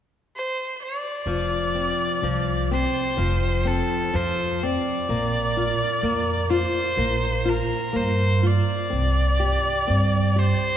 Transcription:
0.36 erhu C5
0.83 erhu D5
1.26 upright bass F1, nylon-string guitar F3
1.75 nylon-string guitar C4
2.22 upright bass C2, nylon-string guitar F3
2.71 nylon-string guitar C4, erhu C5
3.17 upright bass F1, nylon-string guitar F3
3.65 nylon-string guitar C4, erhu A4
4.14 upright bass F2, nylon-string guitar F3, erhu C5
4.63 nylon-string guitar C4, erhu D5
5.09 upright bass A#1, nylon-string guitar A#3
5.57 nylon-string guitar F4
6.03 upright bass F2, nylon-string guitar A#3
6.50 nylon-string guitar F4, erhu C5
6.97 upright bass A#1, nylon-string guitar A#3
7.45 nylon-string guitar F4, erhu A#4
7.93 upright bass G2, nylon-string guitar A#3, erhu C5
8.43 nylon-string guitar F4, erhu D5
8.90 upright bass C2, nylon-string guitar C4
9.40 nylon-string guitar G4
9.87 upright bass G2, nylon-string guitar C4
10.36 nylon-string guitar G4, erhu C5

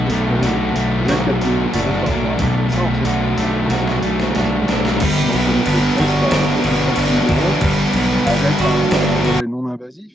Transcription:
Already playing: overdriven electric guitar B2, distorted electric guitar B2
0.09 fingered electric bass B1, overdriven electric guitar A3, clean electric guitar A3, distorted electric guitar A3, open hi-hat
0.42 fingered electric bass B1, clean electric guitar A3, overdriven electric guitar D4, distorted electric guitar F#4, open hi-hat
0.75 fingered electric bass B1, overdriven electric guitar A3, clean electric guitar A3, distorted electric guitar A3, open hi-hat
1.07 fingered electric bass B1, distorted electric guitar F#3, overdriven electric guitar F#4, clean electric guitar F#4, snare, open hi-hat
1.41 clean electric guitar A3, distorted electric guitar A3, overdriven electric guitar D4, open hi-hat
1.73 fingered electric bass F#1, clean electric guitar A3, distorted electric guitar D4, overdriven electric guitar F#4, open hi-hat
1.91 snare
2.06 fingered electric bass B1, distorted electric guitar F#3, overdriven electric guitar A3, clean electric guitar D4, kick, open hi-hat
2.39 fingered electric bass B1, overdriven electric guitar B2, distorted electric guitar B2, clean electric guitar A3, kick, open hi-hat
2.71 fingered electric bass B1, overdriven electric guitar A3, distorted electric guitar A3, clean electric guitar A3, open hi-hat
3.04 fingered electric bass B1, clean electric guitar A3, overdriven electric guitar D4, distorted electric guitar F#4, open hi-hat
3.37 fingered electric bass B1, overdriven electric guitar A3, clean electric guitar A3, distorted electric guitar A3, open hi-hat
3.70 fingered electric bass B1, distorted electric guitar F#3, overdriven electric guitar F#4, clean electric guitar F#4, snare, open hi-hat
3.87 snare
4.03 fingered electric bass B1, clean electric guitar A3, distorted electric guitar A3, overdriven electric guitar D4, open hi-hat
4.20 snare
4.35 fingered electric bass B1, clean electric guitar A3, distorted electric guitar D4, overdriven electric guitar F#4, snare, open hi-hat
4.68 fingered electric bass B1, distorted electric guitar F#3, overdriven electric guitar A3, clean electric guitar D4, snare, open hi-hat
4.85 snare
5.00 fingered electric bass G1, overdriven electric guitar G3, distorted electric guitar G3, clean electric guitar B3, kick, crash
5.33 fingered electric bass B1, overdriven electric guitar B3, distorted electric guitar B3, clean electric guitar B3, crash
5.66 fingered electric bass G1, distorted electric guitar G3, clean electric guitar B3, overdriven electric guitar D4, crash
5.98 fingered electric bass G1, distorted electric guitar D4, overdriven electric guitar F#4, clean electric guitar F#4, crash
6.31 fingered electric bass G1, distorted electric guitar B3, overdriven electric guitar D4, clean electric guitar D4, snare, crash
6.64 fingered electric bass G1, overdriven electric guitar B3, clean electric guitar F#4, distorted electric guitar F#4, crash
6.96 fingered electric bass G1, clean electric guitar B3, distorted electric guitar D4, overdriven electric guitar F#4, crash
7.14 snare
7.29 fingered electric bass G1, distorted electric guitar B3, overdriven electric guitar D4, clean electric guitar D4, kick, crash
7.61 fingered electric bass G1, overdriven electric guitar G3, distorted electric guitar G3, clean electric guitar B3, kick, crash
7.93 fingered electric bass B1, clean electric guitar B3, distorted electric guitar B3, overdriven electric guitar B3, crash
8.26 fingered electric bass G1, distorted electric guitar G3, clean electric guitar B3, overdriven electric guitar D4, crash
8.59 fingered electric bass G1, distorted electric guitar D4, overdriven electric guitar F#4, clean electric guitar F#4, crash
8.91 fingered electric bass G1, distorted electric guitar B3, clean electric guitar D4, overdriven electric guitar D4, snare, crash
9.24 overdriven electric guitar B3, distorted electric guitar F#4, clean electric guitar F#4, crash

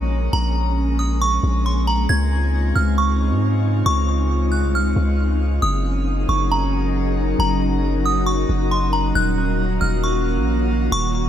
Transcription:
Already playing: 808-style bass A#1, ambient pad G#3 A#3 C#4
0.33 808-style bass A#1, synth bell A#5
0.99 synth bell D#6
1.22 synth bell C#6
1.43 808-style bass A#1
1.66 synth bell C6
1.87 synth bell A#5
2.09 808-style bass C#2, ambient pad C#3 C4 D#4 F4, synth bell G#6
2.76 808-style bass C#2, synth bell F6
2.98 synth bell C#6
3.31 808-style bass G#2
3.86 808-style bass C#2, synth bell C#6
4.52 synth bell F#6
4.63 808-style bass C2
4.75 synth bell F6
4.80 808-style bass C#2
4.96 808-style bass C#2
5.62 808-style bass F#1, ambient pad F#3 C#4 D#4 G#4 A#4, synth bell D#6
6.29 808-style bass F#1, synth bell C#6
6.52 synth bell A#5
7.39 808-style bass F#1, ambient pad F#4, synth bell A#5
8.06 synth bell D#6
8.26 synth bell C#6
8.49 808-style bass F#1
8.71 synth bell C6
8.93 synth bell A#5
9.15 808-style bass D#1, ambient pad D#3 A#3 C#4 F4 F#4, synth bell F#6
9.81 808-style bass D#1, synth bell F6
10.04 synth bell C#6
10.37 808-style bass A#1
10.92 808-style bass D#1, synth bell C#6

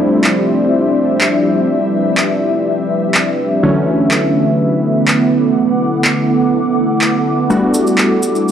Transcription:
Already playing: analog synth pad F3 G3 E4 C5 D5, synth keys F3 G3 A3 C4 E4, ambient pad C4 D4 G4 E5
0.24 clap
1.21 clap
1.70 analog synth pad B4
2.17 clap
3.14 clap
3.63 synth keys D3 E3 F#3 A3 C#4, analog synth pad D3 A3 E4 E5, ambient pad B3
3.83 ambient pad E4
4.11 clap
4.23 ambient pad F#5
4.63 ambient pad A4
4.85 ambient pad D6
5.08 clap
5.57 analog synth pad D6
6.05 clap
7.01 clap
7.50 synth keys G3 A3 B3 D4 F#4, analog synth pad G3 F#4 A4, cabasa
7.74 cabasa
7.87 cabasa
7.98 clap, cabasa
8.23 cabasa
8.35 cabasa

